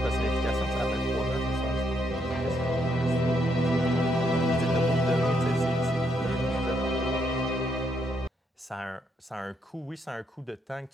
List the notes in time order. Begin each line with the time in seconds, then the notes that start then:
Already playing: C2 D#4 G4 C5 D#5
2.12 E1 E2 G4 B4 E5
2.48 B4
5.23 G4 D#6
6.27 C2 G4 C5 D#5